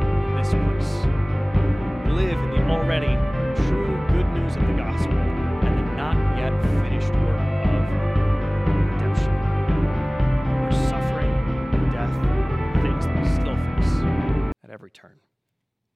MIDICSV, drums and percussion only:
0, 0, Header, 1, 2, 480
1, 0, Start_track
1, 0, Tempo, 509338
1, 22, Time_signature, 4, 2, 24, 8
1, 13686, End_track
2, 0, Start_track
2, 0, Title_t, "Drums"
2, 15, Note_on_c, 9, 36, 106
2, 15, Note_on_c, 9, 42, 89
2, 109, Note_off_c, 9, 36, 0
2, 109, Note_off_c, 9, 42, 0
2, 259, Note_on_c, 9, 42, 67
2, 354, Note_off_c, 9, 42, 0
2, 491, Note_on_c, 9, 42, 92
2, 496, Note_on_c, 9, 36, 106
2, 501, Note_on_c, 9, 38, 102
2, 585, Note_off_c, 9, 42, 0
2, 590, Note_off_c, 9, 36, 0
2, 595, Note_off_c, 9, 38, 0
2, 742, Note_on_c, 9, 42, 73
2, 836, Note_off_c, 9, 42, 0
2, 977, Note_on_c, 9, 36, 109
2, 977, Note_on_c, 9, 42, 92
2, 1071, Note_off_c, 9, 36, 0
2, 1071, Note_off_c, 9, 42, 0
2, 1213, Note_on_c, 9, 42, 76
2, 1307, Note_off_c, 9, 42, 0
2, 1456, Note_on_c, 9, 36, 109
2, 1461, Note_on_c, 9, 42, 98
2, 1471, Note_on_c, 9, 38, 113
2, 1551, Note_off_c, 9, 36, 0
2, 1555, Note_off_c, 9, 42, 0
2, 1565, Note_off_c, 9, 38, 0
2, 1701, Note_on_c, 9, 42, 70
2, 1796, Note_off_c, 9, 42, 0
2, 1939, Note_on_c, 9, 36, 112
2, 1942, Note_on_c, 9, 42, 98
2, 2033, Note_off_c, 9, 36, 0
2, 2036, Note_off_c, 9, 42, 0
2, 2175, Note_on_c, 9, 42, 70
2, 2270, Note_off_c, 9, 42, 0
2, 2419, Note_on_c, 9, 36, 108
2, 2426, Note_on_c, 9, 42, 93
2, 2436, Note_on_c, 9, 38, 103
2, 2513, Note_off_c, 9, 36, 0
2, 2520, Note_off_c, 9, 42, 0
2, 2530, Note_off_c, 9, 38, 0
2, 2662, Note_on_c, 9, 42, 69
2, 2757, Note_off_c, 9, 42, 0
2, 2899, Note_on_c, 9, 36, 106
2, 2904, Note_on_c, 9, 42, 90
2, 2994, Note_off_c, 9, 36, 0
2, 2999, Note_off_c, 9, 42, 0
2, 3142, Note_on_c, 9, 42, 70
2, 3236, Note_off_c, 9, 42, 0
2, 3377, Note_on_c, 9, 36, 105
2, 3379, Note_on_c, 9, 42, 93
2, 3389, Note_on_c, 9, 38, 118
2, 3471, Note_off_c, 9, 36, 0
2, 3473, Note_off_c, 9, 42, 0
2, 3483, Note_off_c, 9, 38, 0
2, 3621, Note_on_c, 9, 42, 63
2, 3716, Note_off_c, 9, 42, 0
2, 3852, Note_on_c, 9, 42, 90
2, 3854, Note_on_c, 9, 36, 117
2, 3946, Note_off_c, 9, 42, 0
2, 3948, Note_off_c, 9, 36, 0
2, 4097, Note_on_c, 9, 42, 66
2, 4192, Note_off_c, 9, 42, 0
2, 4337, Note_on_c, 9, 36, 112
2, 4342, Note_on_c, 9, 42, 83
2, 4353, Note_on_c, 9, 38, 106
2, 4431, Note_off_c, 9, 36, 0
2, 4437, Note_off_c, 9, 42, 0
2, 4447, Note_off_c, 9, 38, 0
2, 4582, Note_on_c, 9, 42, 66
2, 4676, Note_off_c, 9, 42, 0
2, 4717, Note_on_c, 9, 38, 74
2, 4811, Note_off_c, 9, 38, 0
2, 4818, Note_on_c, 9, 36, 101
2, 4819, Note_on_c, 9, 42, 94
2, 4913, Note_off_c, 9, 36, 0
2, 4913, Note_off_c, 9, 42, 0
2, 5058, Note_on_c, 9, 42, 72
2, 5152, Note_off_c, 9, 42, 0
2, 5295, Note_on_c, 9, 42, 98
2, 5296, Note_on_c, 9, 36, 110
2, 5306, Note_on_c, 9, 38, 114
2, 5390, Note_off_c, 9, 36, 0
2, 5390, Note_off_c, 9, 42, 0
2, 5400, Note_off_c, 9, 38, 0
2, 5525, Note_on_c, 9, 42, 70
2, 5619, Note_off_c, 9, 42, 0
2, 5775, Note_on_c, 9, 36, 114
2, 5779, Note_on_c, 9, 42, 99
2, 5794, Note_on_c, 9, 82, 104
2, 5869, Note_off_c, 9, 36, 0
2, 5873, Note_off_c, 9, 42, 0
2, 5889, Note_off_c, 9, 82, 0
2, 5913, Note_on_c, 9, 82, 28
2, 6008, Note_off_c, 9, 82, 0
2, 6008, Note_on_c, 9, 42, 68
2, 6036, Note_on_c, 9, 82, 72
2, 6102, Note_off_c, 9, 42, 0
2, 6130, Note_off_c, 9, 82, 0
2, 6254, Note_on_c, 9, 36, 111
2, 6255, Note_on_c, 9, 42, 95
2, 6265, Note_on_c, 9, 38, 109
2, 6276, Note_on_c, 9, 82, 90
2, 6348, Note_off_c, 9, 36, 0
2, 6349, Note_off_c, 9, 42, 0
2, 6359, Note_off_c, 9, 38, 0
2, 6370, Note_off_c, 9, 82, 0
2, 6394, Note_on_c, 9, 82, 29
2, 6488, Note_off_c, 9, 82, 0
2, 6490, Note_on_c, 9, 42, 74
2, 6510, Note_on_c, 9, 82, 71
2, 6584, Note_off_c, 9, 42, 0
2, 6604, Note_off_c, 9, 82, 0
2, 6721, Note_on_c, 9, 42, 95
2, 6728, Note_on_c, 9, 36, 109
2, 6740, Note_on_c, 9, 82, 96
2, 6816, Note_off_c, 9, 42, 0
2, 6822, Note_off_c, 9, 36, 0
2, 6834, Note_off_c, 9, 82, 0
2, 6861, Note_on_c, 9, 82, 30
2, 6952, Note_on_c, 9, 42, 70
2, 6955, Note_off_c, 9, 82, 0
2, 6975, Note_on_c, 9, 82, 73
2, 7047, Note_off_c, 9, 42, 0
2, 7069, Note_off_c, 9, 82, 0
2, 7107, Note_on_c, 9, 82, 29
2, 7201, Note_on_c, 9, 42, 94
2, 7202, Note_off_c, 9, 82, 0
2, 7207, Note_on_c, 9, 36, 109
2, 7211, Note_on_c, 9, 38, 114
2, 7217, Note_on_c, 9, 82, 88
2, 7295, Note_off_c, 9, 42, 0
2, 7301, Note_off_c, 9, 36, 0
2, 7306, Note_off_c, 9, 38, 0
2, 7311, Note_off_c, 9, 82, 0
2, 7445, Note_on_c, 9, 42, 67
2, 7466, Note_on_c, 9, 82, 78
2, 7539, Note_off_c, 9, 42, 0
2, 7560, Note_off_c, 9, 82, 0
2, 7586, Note_on_c, 9, 82, 29
2, 7681, Note_off_c, 9, 82, 0
2, 7686, Note_on_c, 9, 42, 90
2, 7688, Note_on_c, 9, 36, 115
2, 7714, Note_on_c, 9, 82, 101
2, 7780, Note_off_c, 9, 42, 0
2, 7782, Note_off_c, 9, 36, 0
2, 7808, Note_off_c, 9, 82, 0
2, 7834, Note_on_c, 9, 82, 28
2, 7929, Note_off_c, 9, 82, 0
2, 7929, Note_on_c, 9, 42, 66
2, 7940, Note_on_c, 9, 82, 75
2, 8023, Note_off_c, 9, 42, 0
2, 8034, Note_off_c, 9, 82, 0
2, 8163, Note_on_c, 9, 42, 88
2, 8168, Note_on_c, 9, 36, 112
2, 8174, Note_on_c, 9, 38, 110
2, 8186, Note_on_c, 9, 82, 90
2, 8258, Note_off_c, 9, 42, 0
2, 8262, Note_off_c, 9, 36, 0
2, 8268, Note_off_c, 9, 38, 0
2, 8280, Note_off_c, 9, 82, 0
2, 8317, Note_on_c, 9, 82, 29
2, 8404, Note_on_c, 9, 42, 67
2, 8411, Note_off_c, 9, 82, 0
2, 8420, Note_on_c, 9, 82, 75
2, 8499, Note_off_c, 9, 42, 0
2, 8514, Note_off_c, 9, 82, 0
2, 8641, Note_on_c, 9, 42, 89
2, 8644, Note_on_c, 9, 82, 93
2, 8646, Note_on_c, 9, 36, 113
2, 8735, Note_off_c, 9, 42, 0
2, 8738, Note_off_c, 9, 82, 0
2, 8740, Note_off_c, 9, 36, 0
2, 8780, Note_on_c, 9, 82, 29
2, 8874, Note_off_c, 9, 82, 0
2, 8881, Note_on_c, 9, 42, 70
2, 8898, Note_on_c, 9, 82, 75
2, 8975, Note_off_c, 9, 42, 0
2, 8992, Note_off_c, 9, 82, 0
2, 9024, Note_on_c, 9, 82, 30
2, 9119, Note_off_c, 9, 82, 0
2, 9125, Note_on_c, 9, 42, 91
2, 9129, Note_on_c, 9, 36, 110
2, 9135, Note_on_c, 9, 38, 113
2, 9140, Note_on_c, 9, 82, 91
2, 9219, Note_off_c, 9, 42, 0
2, 9223, Note_off_c, 9, 36, 0
2, 9229, Note_off_c, 9, 38, 0
2, 9234, Note_off_c, 9, 82, 0
2, 9370, Note_on_c, 9, 42, 71
2, 9383, Note_on_c, 9, 82, 77
2, 9464, Note_off_c, 9, 42, 0
2, 9477, Note_off_c, 9, 82, 0
2, 9517, Note_on_c, 9, 82, 28
2, 9610, Note_on_c, 9, 36, 115
2, 9611, Note_off_c, 9, 82, 0
2, 9613, Note_on_c, 9, 42, 99
2, 9634, Note_on_c, 9, 82, 103
2, 9704, Note_off_c, 9, 36, 0
2, 9707, Note_off_c, 9, 42, 0
2, 9728, Note_off_c, 9, 82, 0
2, 9757, Note_on_c, 9, 82, 29
2, 9845, Note_on_c, 9, 42, 74
2, 9851, Note_off_c, 9, 82, 0
2, 9878, Note_on_c, 9, 82, 80
2, 9939, Note_off_c, 9, 42, 0
2, 9972, Note_off_c, 9, 82, 0
2, 10090, Note_on_c, 9, 36, 112
2, 10093, Note_on_c, 9, 42, 99
2, 10104, Note_on_c, 9, 38, 112
2, 10116, Note_on_c, 9, 82, 98
2, 10185, Note_off_c, 9, 36, 0
2, 10188, Note_off_c, 9, 42, 0
2, 10198, Note_off_c, 9, 38, 0
2, 10210, Note_off_c, 9, 82, 0
2, 10236, Note_on_c, 9, 82, 31
2, 10330, Note_off_c, 9, 82, 0
2, 10333, Note_on_c, 9, 42, 76
2, 10357, Note_on_c, 9, 82, 82
2, 10427, Note_off_c, 9, 42, 0
2, 10451, Note_off_c, 9, 82, 0
2, 10572, Note_on_c, 9, 36, 109
2, 10573, Note_on_c, 9, 42, 95
2, 10577, Note_on_c, 9, 82, 98
2, 10666, Note_off_c, 9, 36, 0
2, 10668, Note_off_c, 9, 42, 0
2, 10671, Note_off_c, 9, 82, 0
2, 10708, Note_on_c, 9, 82, 31
2, 10803, Note_off_c, 9, 82, 0
2, 10816, Note_on_c, 9, 42, 75
2, 10828, Note_on_c, 9, 82, 76
2, 10911, Note_off_c, 9, 42, 0
2, 10922, Note_off_c, 9, 82, 0
2, 10953, Note_on_c, 9, 82, 32
2, 11047, Note_off_c, 9, 82, 0
2, 11050, Note_on_c, 9, 42, 96
2, 11052, Note_on_c, 9, 36, 111
2, 11060, Note_on_c, 9, 38, 118
2, 11060, Note_on_c, 9, 82, 97
2, 11144, Note_off_c, 9, 42, 0
2, 11146, Note_off_c, 9, 36, 0
2, 11154, Note_off_c, 9, 82, 0
2, 11155, Note_off_c, 9, 38, 0
2, 11297, Note_on_c, 9, 42, 73
2, 11309, Note_on_c, 9, 82, 84
2, 11392, Note_off_c, 9, 42, 0
2, 11403, Note_off_c, 9, 82, 0
2, 11438, Note_on_c, 9, 82, 31
2, 11526, Note_on_c, 9, 42, 96
2, 11531, Note_on_c, 9, 36, 114
2, 11532, Note_off_c, 9, 82, 0
2, 11551, Note_on_c, 9, 82, 122
2, 11620, Note_off_c, 9, 42, 0
2, 11625, Note_off_c, 9, 36, 0
2, 11645, Note_off_c, 9, 82, 0
2, 11675, Note_on_c, 9, 82, 32
2, 11769, Note_off_c, 9, 82, 0
2, 11777, Note_on_c, 9, 42, 67
2, 11798, Note_on_c, 9, 82, 83
2, 11871, Note_off_c, 9, 42, 0
2, 11892, Note_off_c, 9, 82, 0
2, 11919, Note_on_c, 9, 82, 31
2, 12013, Note_off_c, 9, 82, 0
2, 12015, Note_on_c, 9, 36, 113
2, 12017, Note_on_c, 9, 42, 91
2, 12026, Note_on_c, 9, 82, 94
2, 12028, Note_on_c, 9, 38, 116
2, 12110, Note_off_c, 9, 36, 0
2, 12111, Note_off_c, 9, 42, 0
2, 12120, Note_off_c, 9, 82, 0
2, 12122, Note_off_c, 9, 38, 0
2, 12156, Note_on_c, 9, 82, 28
2, 12250, Note_off_c, 9, 82, 0
2, 12262, Note_on_c, 9, 42, 67
2, 12271, Note_on_c, 9, 82, 76
2, 12356, Note_off_c, 9, 42, 0
2, 12365, Note_off_c, 9, 82, 0
2, 12392, Note_on_c, 9, 38, 82
2, 12486, Note_off_c, 9, 38, 0
2, 12501, Note_on_c, 9, 36, 112
2, 12504, Note_on_c, 9, 82, 94
2, 12506, Note_on_c, 9, 42, 87
2, 12595, Note_off_c, 9, 36, 0
2, 12598, Note_off_c, 9, 82, 0
2, 12601, Note_off_c, 9, 42, 0
2, 12624, Note_on_c, 9, 82, 28
2, 12718, Note_off_c, 9, 82, 0
2, 12752, Note_on_c, 9, 42, 69
2, 12757, Note_on_c, 9, 82, 68
2, 12846, Note_off_c, 9, 42, 0
2, 12852, Note_off_c, 9, 82, 0
2, 12885, Note_on_c, 9, 82, 28
2, 12979, Note_off_c, 9, 82, 0
2, 12984, Note_on_c, 9, 36, 112
2, 12996, Note_on_c, 9, 82, 80
2, 13000, Note_on_c, 9, 38, 66
2, 13078, Note_off_c, 9, 36, 0
2, 13091, Note_off_c, 9, 82, 0
2, 13094, Note_off_c, 9, 38, 0
2, 13114, Note_on_c, 9, 82, 26
2, 13209, Note_off_c, 9, 82, 0
2, 13235, Note_on_c, 9, 82, 70
2, 13247, Note_on_c, 9, 38, 89
2, 13329, Note_off_c, 9, 82, 0
2, 13342, Note_off_c, 9, 38, 0
2, 13371, Note_on_c, 9, 38, 83
2, 13465, Note_off_c, 9, 38, 0
2, 13467, Note_on_c, 9, 36, 105
2, 13561, Note_off_c, 9, 36, 0
2, 13686, End_track
0, 0, End_of_file